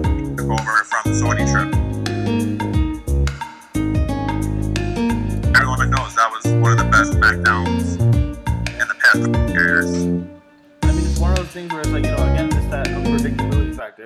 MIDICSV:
0, 0, Header, 1, 4, 480
1, 0, Start_track
1, 0, Tempo, 674157
1, 29, Time_signature, 4, 2, 24, 8
1, 9823, End_track
2, 0, Start_track
2, 0, Title_t, "Nylon-string guitar"
2, 0, Program_c, 0, 24
2, 32, Note_on_c, 0, 63, 76
2, 166, Note_off_c, 0, 63, 0
2, 749, Note_on_c, 0, 63, 71
2, 877, Note_off_c, 0, 63, 0
2, 893, Note_on_c, 0, 75, 67
2, 985, Note_off_c, 0, 75, 0
2, 991, Note_on_c, 0, 61, 72
2, 1125, Note_off_c, 0, 61, 0
2, 1132, Note_on_c, 0, 63, 72
2, 1224, Note_off_c, 0, 63, 0
2, 1468, Note_on_c, 0, 65, 74
2, 1597, Note_off_c, 0, 65, 0
2, 1610, Note_on_c, 0, 58, 92
2, 1703, Note_off_c, 0, 58, 0
2, 1948, Note_on_c, 0, 63, 80
2, 2084, Note_off_c, 0, 63, 0
2, 2668, Note_on_c, 0, 63, 70
2, 2797, Note_off_c, 0, 63, 0
2, 2811, Note_on_c, 0, 75, 70
2, 2904, Note_off_c, 0, 75, 0
2, 2909, Note_on_c, 0, 61, 76
2, 3044, Note_off_c, 0, 61, 0
2, 3050, Note_on_c, 0, 63, 72
2, 3143, Note_off_c, 0, 63, 0
2, 3390, Note_on_c, 0, 65, 78
2, 3518, Note_off_c, 0, 65, 0
2, 3531, Note_on_c, 0, 58, 99
2, 3624, Note_off_c, 0, 58, 0
2, 3870, Note_on_c, 0, 62, 80
2, 4005, Note_off_c, 0, 62, 0
2, 4588, Note_on_c, 0, 62, 76
2, 4717, Note_off_c, 0, 62, 0
2, 4733, Note_on_c, 0, 74, 70
2, 4825, Note_off_c, 0, 74, 0
2, 4828, Note_on_c, 0, 62, 78
2, 4962, Note_off_c, 0, 62, 0
2, 4970, Note_on_c, 0, 62, 77
2, 5064, Note_off_c, 0, 62, 0
2, 5307, Note_on_c, 0, 65, 82
2, 5436, Note_off_c, 0, 65, 0
2, 5451, Note_on_c, 0, 58, 98
2, 5544, Note_off_c, 0, 58, 0
2, 5789, Note_on_c, 0, 62, 81
2, 5924, Note_off_c, 0, 62, 0
2, 6508, Note_on_c, 0, 62, 74
2, 6637, Note_off_c, 0, 62, 0
2, 6651, Note_on_c, 0, 74, 74
2, 6744, Note_off_c, 0, 74, 0
2, 6748, Note_on_c, 0, 62, 76
2, 6884, Note_off_c, 0, 62, 0
2, 6891, Note_on_c, 0, 62, 76
2, 6984, Note_off_c, 0, 62, 0
2, 7707, Note_on_c, 0, 63, 84
2, 7844, Note_off_c, 0, 63, 0
2, 8429, Note_on_c, 0, 63, 73
2, 8557, Note_off_c, 0, 63, 0
2, 8571, Note_on_c, 0, 75, 74
2, 8664, Note_off_c, 0, 75, 0
2, 8668, Note_on_c, 0, 61, 81
2, 8804, Note_off_c, 0, 61, 0
2, 8814, Note_on_c, 0, 63, 79
2, 8905, Note_off_c, 0, 63, 0
2, 9150, Note_on_c, 0, 65, 80
2, 9278, Note_off_c, 0, 65, 0
2, 9292, Note_on_c, 0, 58, 97
2, 9384, Note_off_c, 0, 58, 0
2, 9626, Note_on_c, 0, 63, 85
2, 9763, Note_off_c, 0, 63, 0
2, 9823, End_track
3, 0, Start_track
3, 0, Title_t, "Analog synth bass"
3, 0, Program_c, 1, 38
3, 28, Note_on_c, 1, 37, 93
3, 234, Note_off_c, 1, 37, 0
3, 269, Note_on_c, 1, 37, 84
3, 386, Note_off_c, 1, 37, 0
3, 749, Note_on_c, 1, 32, 87
3, 954, Note_off_c, 1, 32, 0
3, 987, Note_on_c, 1, 37, 94
3, 1105, Note_off_c, 1, 37, 0
3, 1227, Note_on_c, 1, 32, 86
3, 1810, Note_off_c, 1, 32, 0
3, 1850, Note_on_c, 1, 32, 95
3, 1931, Note_off_c, 1, 32, 0
3, 2188, Note_on_c, 1, 37, 82
3, 2306, Note_off_c, 1, 37, 0
3, 2668, Note_on_c, 1, 32, 86
3, 2874, Note_off_c, 1, 32, 0
3, 2908, Note_on_c, 1, 32, 89
3, 3491, Note_off_c, 1, 32, 0
3, 3628, Note_on_c, 1, 32, 80
3, 3834, Note_off_c, 1, 32, 0
3, 3869, Note_on_c, 1, 34, 88
3, 4074, Note_off_c, 1, 34, 0
3, 4108, Note_on_c, 1, 34, 82
3, 4226, Note_off_c, 1, 34, 0
3, 4588, Note_on_c, 1, 46, 88
3, 4794, Note_off_c, 1, 46, 0
3, 4828, Note_on_c, 1, 34, 89
3, 4946, Note_off_c, 1, 34, 0
3, 5068, Note_on_c, 1, 41, 90
3, 5651, Note_off_c, 1, 41, 0
3, 5691, Note_on_c, 1, 46, 99
3, 5772, Note_off_c, 1, 46, 0
3, 6029, Note_on_c, 1, 34, 84
3, 6146, Note_off_c, 1, 34, 0
3, 6506, Note_on_c, 1, 46, 83
3, 6747, Note_on_c, 1, 41, 83
3, 6758, Note_off_c, 1, 46, 0
3, 7228, Note_off_c, 1, 41, 0
3, 7708, Note_on_c, 1, 37, 101
3, 7914, Note_off_c, 1, 37, 0
3, 7948, Note_on_c, 1, 37, 86
3, 8066, Note_off_c, 1, 37, 0
3, 8427, Note_on_c, 1, 32, 91
3, 8634, Note_off_c, 1, 32, 0
3, 8666, Note_on_c, 1, 37, 100
3, 8785, Note_off_c, 1, 37, 0
3, 8908, Note_on_c, 1, 32, 88
3, 9491, Note_off_c, 1, 32, 0
3, 9530, Note_on_c, 1, 32, 96
3, 9611, Note_off_c, 1, 32, 0
3, 9823, End_track
4, 0, Start_track
4, 0, Title_t, "Drums"
4, 28, Note_on_c, 9, 36, 112
4, 30, Note_on_c, 9, 77, 81
4, 31, Note_on_c, 9, 82, 45
4, 100, Note_off_c, 9, 36, 0
4, 101, Note_off_c, 9, 77, 0
4, 102, Note_off_c, 9, 82, 0
4, 174, Note_on_c, 9, 82, 22
4, 246, Note_off_c, 9, 82, 0
4, 271, Note_on_c, 9, 82, 67
4, 342, Note_off_c, 9, 82, 0
4, 413, Note_on_c, 9, 26, 67
4, 414, Note_on_c, 9, 82, 32
4, 484, Note_off_c, 9, 26, 0
4, 485, Note_off_c, 9, 82, 0
4, 511, Note_on_c, 9, 82, 42
4, 582, Note_off_c, 9, 82, 0
4, 651, Note_on_c, 9, 77, 80
4, 653, Note_on_c, 9, 82, 20
4, 723, Note_off_c, 9, 77, 0
4, 724, Note_off_c, 9, 82, 0
4, 750, Note_on_c, 9, 82, 76
4, 822, Note_off_c, 9, 82, 0
4, 893, Note_on_c, 9, 82, 32
4, 964, Note_off_c, 9, 82, 0
4, 991, Note_on_c, 9, 82, 42
4, 1062, Note_off_c, 9, 82, 0
4, 1134, Note_on_c, 9, 82, 20
4, 1205, Note_off_c, 9, 82, 0
4, 1228, Note_on_c, 9, 36, 105
4, 1230, Note_on_c, 9, 77, 74
4, 1231, Note_on_c, 9, 82, 77
4, 1299, Note_off_c, 9, 36, 0
4, 1301, Note_off_c, 9, 77, 0
4, 1302, Note_off_c, 9, 82, 0
4, 1374, Note_on_c, 9, 82, 29
4, 1445, Note_off_c, 9, 82, 0
4, 1468, Note_on_c, 9, 26, 68
4, 1469, Note_on_c, 9, 82, 41
4, 1539, Note_off_c, 9, 26, 0
4, 1540, Note_off_c, 9, 82, 0
4, 1614, Note_on_c, 9, 82, 21
4, 1685, Note_off_c, 9, 82, 0
4, 1709, Note_on_c, 9, 82, 70
4, 1780, Note_off_c, 9, 82, 0
4, 1851, Note_on_c, 9, 77, 75
4, 1852, Note_on_c, 9, 82, 33
4, 1922, Note_off_c, 9, 77, 0
4, 1923, Note_off_c, 9, 82, 0
4, 1947, Note_on_c, 9, 36, 109
4, 1951, Note_on_c, 9, 82, 45
4, 2019, Note_off_c, 9, 36, 0
4, 2022, Note_off_c, 9, 82, 0
4, 2092, Note_on_c, 9, 82, 22
4, 2163, Note_off_c, 9, 82, 0
4, 2191, Note_on_c, 9, 82, 69
4, 2262, Note_off_c, 9, 82, 0
4, 2331, Note_on_c, 9, 26, 71
4, 2332, Note_on_c, 9, 82, 32
4, 2402, Note_off_c, 9, 26, 0
4, 2403, Note_off_c, 9, 82, 0
4, 2428, Note_on_c, 9, 77, 79
4, 2430, Note_on_c, 9, 82, 42
4, 2500, Note_off_c, 9, 77, 0
4, 2501, Note_off_c, 9, 82, 0
4, 2572, Note_on_c, 9, 82, 21
4, 2643, Note_off_c, 9, 82, 0
4, 2668, Note_on_c, 9, 82, 72
4, 2739, Note_off_c, 9, 82, 0
4, 2810, Note_on_c, 9, 36, 93
4, 2811, Note_on_c, 9, 82, 29
4, 2881, Note_off_c, 9, 36, 0
4, 2883, Note_off_c, 9, 82, 0
4, 2909, Note_on_c, 9, 82, 43
4, 2980, Note_off_c, 9, 82, 0
4, 3051, Note_on_c, 9, 77, 82
4, 3052, Note_on_c, 9, 82, 22
4, 3122, Note_off_c, 9, 77, 0
4, 3123, Note_off_c, 9, 82, 0
4, 3149, Note_on_c, 9, 82, 72
4, 3221, Note_off_c, 9, 82, 0
4, 3293, Note_on_c, 9, 82, 32
4, 3364, Note_off_c, 9, 82, 0
4, 3389, Note_on_c, 9, 26, 74
4, 3390, Note_on_c, 9, 82, 39
4, 3460, Note_off_c, 9, 26, 0
4, 3461, Note_off_c, 9, 82, 0
4, 3533, Note_on_c, 9, 82, 20
4, 3604, Note_off_c, 9, 82, 0
4, 3629, Note_on_c, 9, 77, 75
4, 3630, Note_on_c, 9, 82, 66
4, 3700, Note_off_c, 9, 77, 0
4, 3701, Note_off_c, 9, 82, 0
4, 3771, Note_on_c, 9, 82, 32
4, 3843, Note_off_c, 9, 82, 0
4, 3868, Note_on_c, 9, 36, 111
4, 3870, Note_on_c, 9, 82, 42
4, 3940, Note_off_c, 9, 36, 0
4, 3941, Note_off_c, 9, 82, 0
4, 4012, Note_on_c, 9, 82, 22
4, 4083, Note_off_c, 9, 82, 0
4, 4110, Note_on_c, 9, 82, 69
4, 4181, Note_off_c, 9, 82, 0
4, 4250, Note_on_c, 9, 26, 69
4, 4250, Note_on_c, 9, 77, 76
4, 4251, Note_on_c, 9, 82, 30
4, 4321, Note_off_c, 9, 26, 0
4, 4321, Note_off_c, 9, 77, 0
4, 4322, Note_off_c, 9, 82, 0
4, 4349, Note_on_c, 9, 82, 43
4, 4420, Note_off_c, 9, 82, 0
4, 4492, Note_on_c, 9, 82, 21
4, 4564, Note_off_c, 9, 82, 0
4, 4589, Note_on_c, 9, 82, 76
4, 4660, Note_off_c, 9, 82, 0
4, 4732, Note_on_c, 9, 82, 31
4, 4804, Note_off_c, 9, 82, 0
4, 4828, Note_on_c, 9, 77, 82
4, 4829, Note_on_c, 9, 82, 42
4, 4899, Note_off_c, 9, 77, 0
4, 4900, Note_off_c, 9, 82, 0
4, 4971, Note_on_c, 9, 82, 21
4, 5042, Note_off_c, 9, 82, 0
4, 5068, Note_on_c, 9, 82, 70
4, 5069, Note_on_c, 9, 36, 102
4, 5140, Note_off_c, 9, 36, 0
4, 5140, Note_off_c, 9, 82, 0
4, 5212, Note_on_c, 9, 82, 29
4, 5283, Note_off_c, 9, 82, 0
4, 5310, Note_on_c, 9, 26, 71
4, 5311, Note_on_c, 9, 82, 38
4, 5381, Note_off_c, 9, 26, 0
4, 5382, Note_off_c, 9, 82, 0
4, 5452, Note_on_c, 9, 77, 75
4, 5453, Note_on_c, 9, 82, 20
4, 5523, Note_off_c, 9, 77, 0
4, 5524, Note_off_c, 9, 82, 0
4, 5548, Note_on_c, 9, 82, 68
4, 5619, Note_off_c, 9, 82, 0
4, 5692, Note_on_c, 9, 82, 32
4, 5764, Note_off_c, 9, 82, 0
4, 5788, Note_on_c, 9, 36, 108
4, 5789, Note_on_c, 9, 82, 47
4, 5860, Note_off_c, 9, 36, 0
4, 5860, Note_off_c, 9, 82, 0
4, 5932, Note_on_c, 9, 82, 22
4, 6003, Note_off_c, 9, 82, 0
4, 6028, Note_on_c, 9, 77, 75
4, 6029, Note_on_c, 9, 36, 58
4, 6029, Note_on_c, 9, 82, 68
4, 6099, Note_off_c, 9, 77, 0
4, 6100, Note_off_c, 9, 36, 0
4, 6100, Note_off_c, 9, 82, 0
4, 6169, Note_on_c, 9, 26, 77
4, 6171, Note_on_c, 9, 82, 29
4, 6241, Note_off_c, 9, 26, 0
4, 6242, Note_off_c, 9, 82, 0
4, 6267, Note_on_c, 9, 82, 44
4, 6338, Note_off_c, 9, 82, 0
4, 6410, Note_on_c, 9, 82, 20
4, 6481, Note_off_c, 9, 82, 0
4, 6507, Note_on_c, 9, 82, 69
4, 6578, Note_off_c, 9, 82, 0
4, 6649, Note_on_c, 9, 77, 77
4, 6650, Note_on_c, 9, 82, 32
4, 6651, Note_on_c, 9, 36, 97
4, 6720, Note_off_c, 9, 77, 0
4, 6721, Note_off_c, 9, 82, 0
4, 6722, Note_off_c, 9, 36, 0
4, 6747, Note_on_c, 9, 82, 43
4, 6818, Note_off_c, 9, 82, 0
4, 6890, Note_on_c, 9, 82, 20
4, 6961, Note_off_c, 9, 82, 0
4, 6988, Note_on_c, 9, 82, 75
4, 7059, Note_off_c, 9, 82, 0
4, 7130, Note_on_c, 9, 82, 30
4, 7201, Note_off_c, 9, 82, 0
4, 7708, Note_on_c, 9, 36, 114
4, 7708, Note_on_c, 9, 49, 104
4, 7708, Note_on_c, 9, 77, 78
4, 7709, Note_on_c, 9, 82, 49
4, 7779, Note_off_c, 9, 36, 0
4, 7779, Note_off_c, 9, 49, 0
4, 7779, Note_off_c, 9, 77, 0
4, 7780, Note_off_c, 9, 82, 0
4, 7852, Note_on_c, 9, 82, 23
4, 7923, Note_off_c, 9, 82, 0
4, 7948, Note_on_c, 9, 42, 87
4, 7949, Note_on_c, 9, 82, 79
4, 8019, Note_off_c, 9, 42, 0
4, 8020, Note_off_c, 9, 82, 0
4, 8091, Note_on_c, 9, 26, 77
4, 8092, Note_on_c, 9, 82, 32
4, 8162, Note_off_c, 9, 26, 0
4, 8163, Note_off_c, 9, 82, 0
4, 8190, Note_on_c, 9, 82, 43
4, 8261, Note_off_c, 9, 82, 0
4, 8332, Note_on_c, 9, 77, 76
4, 8333, Note_on_c, 9, 82, 22
4, 8403, Note_off_c, 9, 77, 0
4, 8404, Note_off_c, 9, 82, 0
4, 8430, Note_on_c, 9, 42, 96
4, 8431, Note_on_c, 9, 82, 74
4, 8501, Note_off_c, 9, 42, 0
4, 8502, Note_off_c, 9, 82, 0
4, 8571, Note_on_c, 9, 82, 34
4, 8643, Note_off_c, 9, 82, 0
4, 8671, Note_on_c, 9, 82, 46
4, 8742, Note_off_c, 9, 82, 0
4, 8814, Note_on_c, 9, 82, 22
4, 8885, Note_off_c, 9, 82, 0
4, 8908, Note_on_c, 9, 36, 106
4, 8909, Note_on_c, 9, 42, 91
4, 8909, Note_on_c, 9, 77, 81
4, 8910, Note_on_c, 9, 82, 80
4, 8979, Note_off_c, 9, 36, 0
4, 8980, Note_off_c, 9, 42, 0
4, 8980, Note_off_c, 9, 77, 0
4, 8981, Note_off_c, 9, 82, 0
4, 9052, Note_on_c, 9, 82, 29
4, 9123, Note_off_c, 9, 82, 0
4, 9150, Note_on_c, 9, 26, 81
4, 9151, Note_on_c, 9, 82, 43
4, 9221, Note_off_c, 9, 26, 0
4, 9222, Note_off_c, 9, 82, 0
4, 9292, Note_on_c, 9, 82, 20
4, 9363, Note_off_c, 9, 82, 0
4, 9388, Note_on_c, 9, 42, 89
4, 9389, Note_on_c, 9, 82, 75
4, 9459, Note_off_c, 9, 42, 0
4, 9460, Note_off_c, 9, 82, 0
4, 9532, Note_on_c, 9, 77, 86
4, 9533, Note_on_c, 9, 82, 35
4, 9603, Note_off_c, 9, 77, 0
4, 9604, Note_off_c, 9, 82, 0
4, 9628, Note_on_c, 9, 36, 120
4, 9628, Note_on_c, 9, 82, 51
4, 9699, Note_off_c, 9, 36, 0
4, 9699, Note_off_c, 9, 82, 0
4, 9772, Note_on_c, 9, 82, 24
4, 9823, Note_off_c, 9, 82, 0
4, 9823, End_track
0, 0, End_of_file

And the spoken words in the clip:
took over from the Saudi trip. Yeah. Everyone knows that was one of the best SmackDowns yeah. in the past couple years. I mean, it's one of those things where it's like, you know, again, it's that unpredictability factor.